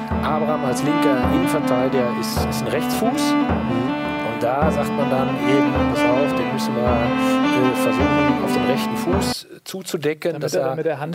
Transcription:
Already playing: hurdy-gurdy A3
0.10 hurdy-gurdy D3 A3, viola da gamba A3, frame drum
0.30 frame drum
0.48 viola da gamba B3
0.67 frame drum
0.77 viola da gamba C4
0.86 viola da gamba D4, frame drum
1.15 viola da gamba B3
1.23 viola da gamba C4, frame drum
1.43 viola da gamba D4
1.61 viola da gamba C4
1.79 frame drum
1.91 viola da gamba B3
1.99 viola da gamba A3, frame drum
2.36 viola da gamba A3, frame drum
2.56 frame drum
2.75 viola da gamba B3
2.93 frame drum
3.03 viola da gamba C4
3.12 viola da gamba D4, frame drum
3.41 viola da gamba B3
3.49 viola da gamba A3, frame drum
3.67 viola da gamba C4, frame drum
3.87 viola da gamba D4, frame drum
4.05 frame drum
4.43 frame drum
4.62 hurdy-gurdy D3 A3, viola da gamba A3, fiddle A4, frame drum
4.80 frame drum
5.00 viola da gamba B3, fiddle B4
5.18 frame drum
5.28 viola da gamba C4, fiddle C5
5.37 viola da gamba D4, fiddle D5, frame drum
5.63 viola da gamba B3, fiddle B4 C5
5.73 viola da gamba C4, fiddle C5, frame drum
5.93 viola da gamba D4, fiddle D5, frame drum
6.11 viola da gamba C4, fiddle C5
6.31 frame drum
6.39 viola da gamba B3, fiddle B4
6.49 viola da gamba A3, fiddle A4, frame drum
6.87 viola da gamba B3, fiddle B4, frame drum
7.05 viola da gamba C4, fiddle C5, frame drum
7.43 viola da gamba D4, fiddle D5, frame drum
7.62 viola da gamba C4, fiddle C5, frame drum
7.71 viola da gamba C4, fiddle C5
8.00 viola da gamba D4, fiddle D5, frame drum
8.28 viola da gamba B3
8.36 viola da gamba G3 A3, fiddle A4, frame drum
8.42 viola da gamba A3
8.46 viola da gamba B3, fiddle B4
8.57 frame drum
8.75 viola da gamba A3, fiddle A4
8.94 frame drum
9.06 viola da gamba C4
9.12 hurdy-gurdy D3 A3, viola da gamba B3, fiddle B4, frame drum

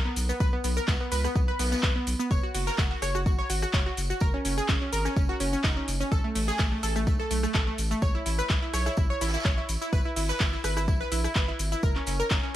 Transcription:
0.05 synth pluck B3
0.16 sub bass B1, open hi-hat, tambourine, shaker
0.29 synth pluck B3, shaker
0.40 sub bass B1, synth pluck B4, kick, tambourine, shaker
0.53 synth pluck B3
0.64 sub bass B1, synth pluck B3, open hi-hat, tambourine, shaker
0.77 synth pluck A#4, shaker
0.88 sub bass C#2, synth pluck B3, kick, snare, clap, tambourine, shaker
1.01 synth pluck B3
1.12 sub bass C#2, synth pluck B4, open hi-hat, tambourine, shaker
1.24 synth pluck B3, cross-stick, snare, shaker
1.35 sub bass B1, synth pluck B3, kick, tambourine, shaker
1.48 synth pluck B4
1.59 sub bass B1, synth pluck B3, snare, open hi-hat, tambourine, shaker
1.66 snare, tambourine
1.72 synth pluck B3, snare, tambourine, shaker
1.77 snare, tambourine
1.83 sub bass B1, synth pluck B4, kick, snare, clap, tambourine, shaker
1.96 synth pluck B3
2.07 sub bass B1, open hi-hat, tambourine, shaker
2.20 synth pluck B3, shaker
2.31 sub bass F#1, synth pluck C#5, kick, tambourine, shaker
2.43 synth pluck F#4
2.54 sub bass F#1, synth pluck F#4, open hi-hat, shaker
2.67 synth pluck A#4, snare, shaker
2.78 sub bass F#1, synth pluck F#4, kick, snare, clap, tambourine, shaker
2.91 synth pluck F#4
3.02 sub bass F#1, synth pluck C#5, cross-stick, open hi-hat, tambourine, shaker
3.15 synth pluck F#4, cross-stick, shaker
3.26 sub bass G#1, synth pluck F#4, kick, tambourine, shaker
3.39 synth pluck C#5, snare
3.50 sub bass G#1, synth pluck F#4, open hi-hat, tambourine, shaker
3.62 synth pluck F#4, cross-stick, shaker
3.73 sub bass F#1, synth pluck C#5, kick, snare, clap, tambourine, shaker
3.86 synth pluck F#4
3.97 sub bass F#1, open hi-hat, tambourine, shaker
4.10 synth pluck F#4, shaker
4.20 sub bass F#1, synth pluck A#4, kick, tambourine, shaker
4.34 synth pluck C#4
4.45 sub bass F#1, synth pluck C#4, open hi-hat, tambourine, shaker
4.58 synth pluck G#4, shaker
4.68 sub bass G#1, synth pluck C#4, kick, snare, clap, tambourine, shaker
4.82 synth pluck C#4
4.93 sub bass G#1, synth pluck A#4, open hi-hat, tambourine, shaker
5.05 synth pluck C#4, cross-stick, snare, shaker
5.16 sub bass F#1, synth pluck C#4, kick, tambourine, shaker
5.29 synth pluck F#4
5.40 sub bass F#1, synth pluck C#4, open hi-hat, tambourine, shaker
5.53 synth pluck C#4, shaker
5.64 sub bass F#1, synth pluck D#4, kick, snare, clap, tambourine, shaker
5.77 synth pluck C#4
5.88 sub bass F#1, open hi-hat, tambourine, shaker
6.01 synth pluck C#4, shaker
6.12 sub bass A1, synth pluck A4, kick, tambourine, shaker
6.24 synth pluck A3
6.35 sub bass A1, synth pluck A3, open hi-hat, shaker
6.48 synth pluck G#4, snare, shaker
6.59 sub bass A1, synth pluck A3, kick, snare, clap, tambourine, shaker
6.72 synth pluck A3
6.83 sub bass A1, synth pluck A4, open hi-hat, tambourine, shaker
6.96 synth pluck A3, cross-stick, shaker
7.07 sub bass B1, synth pluck A3, kick, tambourine, shaker
7.19 synth pluck A4, snare
7.30 sub bass B1, synth pluck A3, open hi-hat, tambourine, shaker
7.43 synth pluck A3, cross-stick, shaker
7.54 sub bass A1, synth pluck A4, kick, snare, clap, tambourine, shaker
7.67 synth pluck A3
7.78 sub bass A1, open hi-hat, tambourine, shaker
7.91 synth pluck A3, shaker
8.02 sub bass A1, synth pluck C#5, kick, tambourine, shaker
8.15 synth pluck E4
8.26 sub bass A1, synth pluck E4, open hi-hat, tambourine, shaker
8.39 synth pluck B4, shaker
8.49 sub bass B1, synth pluck E4, kick, snare, clap, tambourine, shaker
8.62 synth pluck E4
8.74 sub bass B1, synth pluck C#5, cross-stick, snare, open hi-hat, tambourine, shaker
8.86 synth pluck E4, cross-stick, snare, shaker
8.97 sub bass A1, synth pluck E4, kick, tambourine, shaker
9.10 synth pluck C#5
9.21 sub bass A1, synth pluck E4, snare, open hi-hat, tambourine, shaker
9.28 snare, tambourine
9.34 synth pluck E4, snare, tambourine, shaker
9.40 snare, tambourine
9.45 sub bass A1, synth pluck C#5, kick, snare, clap, tambourine, shaker
9.58 synth pluck E4
9.69 sub bass A1, open hi-hat, tambourine, shaker
9.82 synth pluck E4, shaker
9.93 sub bass G#1, synth pluck B4, kick, tambourine, shaker
10.05 synth pluck E4
10.16 sub bass G#1, synth pluck E4, open hi-hat, shaker
10.29 synth pluck B4, snare, shaker
10.40 sub bass G#1, synth pluck E4, kick, snare, clap, tambourine, shaker
10.53 synth pluck E4
10.64 sub bass G#1, synth pluck B4, cross-stick, open hi-hat, tambourine, shaker
10.77 synth pluck E4, cross-stick, shaker
10.88 sub bass A#1, synth pluck E4, kick, tambourine, shaker
11.01 synth pluck B4, snare
11.12 sub bass A#1, synth pluck E4, open hi-hat, tambourine, shaker
11.24 synth pluck E4, cross-stick, shaker
11.35 sub bass G#1, synth pluck B4, kick, snare, clap, tambourine, shaker
11.48 synth pluck E4
11.59 sub bass G#1, open hi-hat, tambourine, shaker
11.72 synth pluck E4, shaker
11.83 sub bass F#1, synth pluck A#4, kick, tambourine, shaker
11.95 synth pluck C#4, clap
12.06 sub bass F#1, synth pluck C#4, open hi-hat, tambourine, shaker
12.20 synth pluck A#4, shaker
12.30 sub bass G#1, synth pluck C#4, kick, snare, clap, tambourine, shaker
12.43 synth pluck C#4

